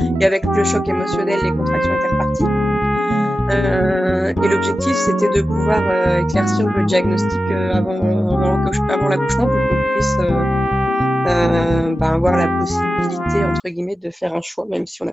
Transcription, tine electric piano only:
0.00 0.14 E3 medium
0.00 0.14 A#3 medium
0.00 0.14 C4 medium
0.00 0.14 D#4 medium
0.00 0.14 F#4 medium
0.00 0.12 F#5 medium
0.15 0.41 E5 medium
0.43 0.80 F3 medium
0.43 0.80 G#3 medium
0.43 0.80 C4 medium
0.43 0.80 D#4 medium
0.43 0.80 G4 medium
0.99 1.36 F3 medium
0.99 1.36 G#3 soft
0.99 1.36 C4 soft
0.99 1.36 D#4 soft
0.99 1.37 G4 medium
1.56 2.11 F3 medium
1.56 2.11 G#3 soft
1.56 2.11 C4 soft
1.56 2.11 D#4 soft
1.56 2.11 G4 medium
2.40 2.77 F3 medium
2.40 2.77 B3 medium
2.40 2.77 C#4 medium
2.40 2.77 D4 medium
2.40 2.77 G#4 medium
2.96 3.33 F3 medium
2.96 3.33 B3 medium
2.96 3.33 C#4 medium
2.96 3.33 D4 soft
2.96 3.33 G#4 medium
3.53 4.08 F3 medium
3.53 4.08 B3 medium
3.53 4.08 C#4 medium
3.53 4.08 D4 medium
3.53 4.08 G#4 medium
4.36 4.73 F#3 medium
4.36 4.74 A#3 medium
4.36 4.74 C#4 medium
4.36 4.74 D#4 medium
4.36 4.74 G#4 medium
4.93 5.30 F#3 medium
4.93 5.30 A#3 medium
4.93 5.30 C#4 medium
4.93 5.30 D#4 medium
4.93 5.31 G#4 medium
5.49 6.05 F#3 medium
5.49 6.05 A#3 medium
5.49 6.05 C#4 soft
5.49 6.05 D#4 medium
5.49 6.05 G#4 medium
6.33 6.71 F#3 medium
6.33 6.71 A#3 medium
6.33 6.71 C4 medium
6.33 6.71 D#4 medium
6.33 6.71 F4 medium
6.90 7.27 F#3 medium
6.90 7.27 A#3 soft
6.90 7.28 C4 medium
6.90 7.28 D#4 medium
6.90 7.28 G#4 medium
7.46 8.02 F#3 soft
7.46 8.02 A#3 soft
7.46 8.02 C4 soft
7.46 8.02 D#4 soft
7.46 8.03 F4 medium
7.76 8.02 F5 medium
8.03 8.30 D#5 medium
8.31 8.68 G#3 medium
8.31 8.69 C4 medium
8.31 8.69 C#4 medium
8.31 8.69 D#4 medium
8.31 8.69 F4 medium
8.88 9.25 G#3 medium
8.88 9.25 C4 medium
8.88 9.25 C#4 soft
8.88 9.25 D#4 medium
8.88 9.26 G#4 medium
9.44 9.99 G#3 medium
9.44 10.00 C4 soft
9.44 10.00 C#4 medium
9.44 10.00 D#4 soft
9.44 10.00 G#4 medium
10.30 10.66 G3 medium
10.30 10.66 A#3 medium
10.30 10.67 C4 medium
10.30 10.67 E4 medium
10.30 10.67 G4 medium
10.87 11.23 G3 medium
10.87 11.23 A#3 medium
10.87 11.23 C4 medium
10.87 11.23 E4 medium
10.87 11.24 G4 medium
11.42 11.98 G3 medium
11.42 11.98 A#3 medium
11.42 11.98 C4 medium
11.42 11.98 E4 medium
11.42 11.98 A#4 medium
12.26 12.64 F3 medium
12.26 12.64 G#3 medium
12.26 12.64 C4 medium
12.26 12.64 D#4 medium
12.26 12.64 G4 medium
12.83 13.20 F3 medium
12.83 13.20 G#3 medium
12.83 13.20 C4 medium
12.83 13.20 D#4 medium
12.83 13.21 G4 medium
13.39 13.60 F3 medium
13.39 13.60 G#3 soft
13.39 13.60 C4 medium
13.39 13.60 D#4 medium
13.39 13.60 G4 medium

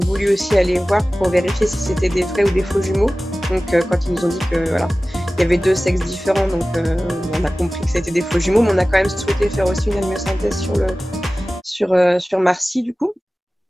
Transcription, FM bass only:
0.02 0.23 C2 loud
0.75 1.70 F2 medium
1.73 2.68 C2 medium
2.71 3.65 F2 loud
4.65 5.11 F2 loud
5.14 6.58 F2 medium
6.61 7.33 A#2 medium
7.34 7.80 D#2 medium
7.83 8.03 C2 loud
8.56 9.51 F2 loud
9.53 10.48 C2 loud
10.51 11.45 F2 loud

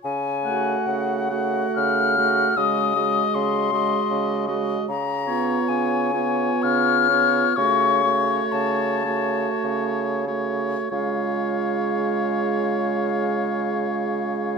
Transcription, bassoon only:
0.04 0.77 C#3 soft
0.87 1.66 C#3 soft
1.76 2.48 C#3 soft
2.57 3.25 C#3 soft
3.35 4.02 C#3 soft
4.11 4.79 C#3 soft
4.89 5.59 C#3 medium
5.69 6.52 C#3 medium
6.64 7.46 C#3 medium
7.58 8.42 C#3 medium
8.53 9.50 C#3 soft
9.64 10.78 C#3 soft
10.92 14.57 C#3 soft

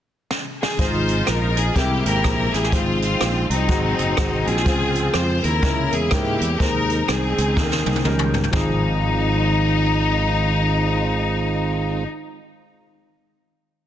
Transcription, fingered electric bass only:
0.79 1.20 G#1 medium
1.28 1.69 A#1 medium
1.76 2.01 C2 medium
2.05 2.25 G#1 medium
2.25 2.50 A#1 medium
2.54 2.70 A1 medium
3.22 3.46 A#1 medium
3.50 3.66 C2 medium
3.69 3.94 G#1 medium
3.99 4.16 F#1 medium
4.18 4.43 G#1 medium
4.47 4.66 A#1 medium
4.66 5.07 C#2 medium
5.14 5.39 F2 medium
5.44 5.63 D#2 medium
5.63 5.88 C#2 medium
5.93 6.09 E2 medium
6.12 6.36 G#2 medium
6.41 6.57 E2 medium
6.60 7.01 D#2 medium
7.09 7.33 C2 medium
7.38 7.54 C#2 medium
7.57 7.81 D#2 medium
7.86 8.02 C2 medium
8.06 8.47 C#2 medium
8.53 12.04 G#1 medium

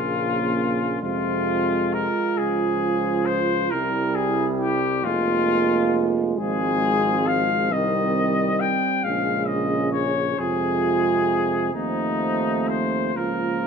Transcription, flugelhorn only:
0.00 1.01 F4 medium
1.02 1.95 F4 loud
1.94 2.39 A#4 medium
2.38 3.27 G#4 medium
3.26 3.72 C5 medium
3.70 4.17 A#4 medium
4.15 4.46 G#4 medium
4.59 5.06 G4 medium
5.04 6.11 F4 loud
6.38 7.28 G#4 loud
7.27 7.74 F5 loud
7.72 8.62 D#5 medium
8.60 9.05 G5 medium
9.03 9.48 F5 medium
9.47 9.92 D#5 medium
9.92 10.40 C#5 medium
10.39 11.73 G#4 loud
11.74 12.70 D#4 medium
12.68 13.18 C5 medium
13.16 13.67 A#4 medium

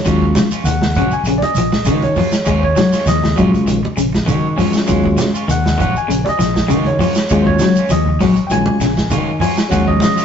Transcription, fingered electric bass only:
0.05 0.33 D#2 medium
0.51 muted fingered electric bass stroke soft
0.64 0.92 D#2 medium
0.96 1.11 A#1 medium
1.23 1.39 A#1 medium
1.55 1.88 A#1 medium
1.86 2.14 D#3 medium
2.46 2.74 D#2 medium
2.92 muted fingered electric bass stroke soft
3.06 3.34 D#2 medium
3.38 3.52 A#1 medium
3.65 3.81 A#1 medium
3.97 4.29 A#1 medium
4.28 4.55 D#3 medium
4.89 5.16 D#2 medium
5.35 muted fingered electric bass stroke soft
5.48 5.76 D#2 loud
5.80 5.94 A#1 medium
6.09 6.24 A#1 medium
6.39 6.71 A#1 medium
6.70 6.97 D#3 medium
7.31 7.58 D#2 medium
7.76 muted fingered electric bass stroke soft
7.90 8.17 D#2 medium
8.21 8.35 A#1 medium
8.50 8.65 A#1 medium
8.80 9.13 A#1 medium
9.11 9.38 D#3 medium
9.71 9.98 D#2 medium
10.16 muted fingered electric bass stroke soft

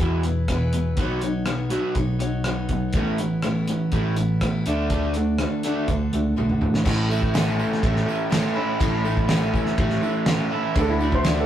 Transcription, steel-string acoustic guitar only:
0.00 0.25 B3 medium
0.00 0.26 E4 medium
0.00 0.25 G#4 medium
0.00 0.23 B4 medium
0.25 0.51 E4 soft
0.25 0.50 G#4 soft
0.25 0.49 B4 soft
0.51 0.99 E3 medium
0.51 0.98 B3 medium
0.51 1.00 E4 medium
0.51 1.00 G#4 medium
0.51 1.01 B4 medium
0.99 1.23 B3 medium
0.99 1.24 D#4 medium
0.99 1.24 F#4 medium
0.99 1.22 C#5 medium
1.23 1.45 D#4 soft
1.23 1.46 F#4 soft
1.23 1.47 C#5 medium
1.45 1.71 B3 medium
1.45 1.71 D#4 medium
1.45 1.70 F#4 medium
1.45 1.69 C#5 medium
1.70 1.95 D#4 soft
1.70 1.96 F#4 soft
1.70 1.96 C#5 medium
1.95 2.20 B3 medium
1.95 2.21 D#4 medium
1.95 2.22 F#4 medium
1.95 2.20 C#5 medium
2.21 2.45 D#4 soft
2.21 2.46 F#4 soft
2.21 2.46 C#5 medium
2.46 2.95 B3 medium
2.46 2.95 D#4 medium
2.46 2.95 F#4 medium
2.46 2.96 C#5 medium
2.94 3.19 A2 medium
2.94 3.19 A3 medium
2.94 3.19 B3 medium
2.94 3.20 C#4 medium
2.94 3.18 E4 medium
3.19 3.43 B3 medium
3.19 3.43 C#4 soft
3.19 3.43 E4 soft
3.42 3.67 A2 medium
3.42 3.68 A3 medium
3.42 3.68 B3 medium
3.42 3.68 C#4 medium
3.42 3.66 E4 medium
3.67 3.93 B3 soft
3.67 3.92 C#4 soft
3.67 3.92 E4 medium
3.92 4.17 A3 medium
3.92 4.17 B3 medium
3.92 4.17 C#4 medium
3.92 4.15 E4 medium
4.16 4.42 B3 medium
4.16 4.41 E4 soft
4.20 4.41 C#4 soft
4.41 4.65 A2 medium
4.41 4.66 A3 medium
4.41 4.67 B3 medium
4.41 4.66 C#4 medium
4.41 4.66 E4 medium
4.67 5.16 D3 soft
4.67 5.16 D4 soft
4.67 5.15 F#4 medium
4.67 5.14 A4 medium
5.15 5.38 D4 soft
5.15 5.39 F#4 soft
5.15 5.39 A4 medium
5.39 5.63 D3 medium
5.39 5.64 D4 medium
5.39 5.64 F#4 medium
5.39 5.62 A4 medium
5.63 5.88 D4 soft
5.63 5.89 F#4 soft
5.63 5.88 A4 soft
5.88 6.12 D3 medium
5.88 6.13 D4 medium
5.88 6.13 F#4 medium
5.88 6.10 A4 medium
6.12 6.37 F#4 soft
6.12 6.36 A4 soft
6.16 6.36 D4 soft
6.36 6.85 D3 medium
6.36 6.85 D4 medium
6.36 6.86 F#4 medium
6.36 6.85 A4 medium
6.85 7.10 A2 medium
6.85 7.10 A3 medium
6.85 7.10 C#4 medium
6.85 7.10 E4 medium
6.85 7.08 A4 medium
7.09 7.33 C#4 medium
7.09 7.34 E4 medium
7.09 7.34 A4 medium
7.34 7.83 A2 medium
7.34 7.82 A3 medium
7.34 7.83 C#4 medium
7.34 7.84 E4 loud
7.34 7.85 A4 loud
7.82 8.07 A3 medium
7.82 8.08 C#4 medium
7.82 8.07 E4 medium
7.82 8.05 A4 medium
8.06 8.30 C#4 soft
8.06 8.31 E4 soft
8.06 8.31 A4 medium
8.30 8.55 A2 medium
8.30 8.56 A3 medium
8.30 8.56 C#4 medium
8.30 8.55 E4 medium
8.30 8.53 A4 loud
8.54 8.80 C#4 soft
8.54 8.80 E4 medium
8.54 8.79 A4 medium
8.79 9.04 A2 medium
8.79 9.05 A3 medium
8.79 9.05 C#4 medium
8.79 9.05 E4 loud
8.79 9.03 A4 loud
9.04 9.28 C#4 medium
9.04 9.28 E4 medium
9.04 9.29 A4 medium
9.28 9.77 A2 medium
9.28 9.76 A3 medium
9.28 9.77 C#4 medium
9.28 9.79 E4 medium
9.28 9.80 A4 medium
9.77 10.02 A3 medium
9.77 10.03 C#4 medium
9.77 10.02 E4 medium
9.77 10.00 A4 medium
10.01 10.26 C#4 medium
10.01 10.27 E4 medium
10.01 10.26 A4 medium
10.26 10.51 A2 medium
10.26 10.51 A3 medium
10.26 10.51 C#4 medium
10.26 10.52 E4 medium
10.26 10.50 A4 medium
10.51 10.76 C#4 soft
10.51 10.76 E4 medium
10.51 10.76 A4 medium
10.74 10.99 D3 medium
10.74 11.00 A3 loud
10.74 11.00 D4 loud
10.74 10.98 E4 medium
10.74 11.00 F#4 loud
10.99 11.24 D4 medium
10.99 11.24 E4 medium
10.99 11.24 F#4 medium
11.23 11.46 D3 medium
11.23 11.46 A3 loud
11.23 11.46 D4 medium
11.23 11.46 E4 loud
11.23 11.46 F#4 loud

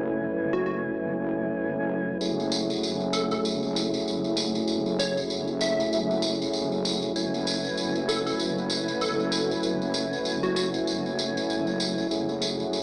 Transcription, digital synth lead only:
0.53 0.61 F#4 medium
0.66 0.78 F#4 medium
3.13 3.25 A4 medium
3.31 3.40 A4 medium
4.99 5.19 C#5 medium
5.61 6.23 E5 medium
8.09 8.20 A4 medium
8.26 8.35 A4 medium
9.01 9.63 A4 medium
10.43 10.51 F#4 medium
10.56 10.68 F#4 medium

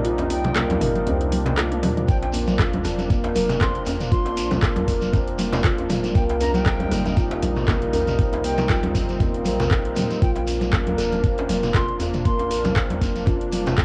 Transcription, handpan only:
0.05 0.18 F4 medium
0.30 0.38 C4 medium
0.56 0.69 A#3 loud
0.81 0.89 A#4 medium
1.07 1.14 C4 loud
1.32 1.45 A#3 medium
1.57 1.71 F4 medium
1.83 1.91 C4 medium
2.08 2.16 C4 loud
2.34 2.47 A#3 medium
2.59 2.73 F4 medium
2.85 2.92 C4 medium
3.10 3.23 A#3 loud
3.35 3.43 A#4 medium
3.61 3.69 C4 loud
3.86 3.99 A#3 medium
4.12 4.25 F4 medium
4.37 4.45 C4 medium
4.63 4.75 A#3 loud
4.88 4.96 A#4 medium
5.13 5.21 C4 loud
5.39 5.52 A#3 medium
5.64 5.78 F4 medium
5.90 5.97 C4 medium
6.15 6.28 A#3 loud
6.41 6.48 A#4 medium
6.66 6.74 C4 loud
6.92 7.04 A#3 medium
7.17 7.30 F4 medium
7.42 7.50 C4 medium
7.68 7.80 A#3 loud
7.93 8.01 A#4 medium
8.19 8.26 C4 loud
8.44 8.57 A#3 medium
8.70 8.83 F4 medium
8.95 9.03 C4 medium
9.21 9.33 A#3 loud
9.46 9.53 A#4 medium
9.71 9.79 C4 loud
9.97 10.09 A#3 medium
10.22 10.35 F4 medium
10.47 10.55 C4 medium
10.73 10.85 A#3 loud
10.98 11.06 A#4 medium
11.23 11.31 C4 loud
11.49 11.62 A#3 medium
11.74 11.88 F4 medium
12.00 12.07 C4 medium
12.25 12.38 A#3 loud
12.51 12.58 A#4 medium
12.76 12.84 C4 loud
13.02 13.14 A#3 medium
13.27 13.40 F4 medium
13.53 13.60 C4 medium
13.78 13.85 A#3 loud

